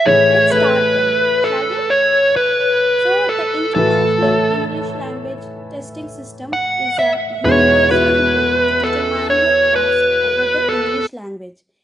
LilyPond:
<<
  \new Staff \with { instrumentName = "Lead electric guitar" } { \time 4/4 \key a \major \tempo 4 = 65 cis''8 b'4 a'8 cis''8 b'4 a'8 | a'4 r2 fis''8 e''8 | cis''8 b'4 a'8 cis''8 b'4 a'8 | }
  \new Staff \with { instrumentName = "Grand piano" } { \time 4/4 \key a \major <a gis' cis''>8 <a a' b'>2 r4. | <a a' b'>8 <a a' cis''>2 r4. | <gis e' b'>8 <b e' fis'>2 r4. | }
  \new Staff \with { instrumentName = "Grand piano" } { \clef bass \time 4/4 \key a \major <a, e>1 | <a, e>1 | <e, b,>1 | }
>>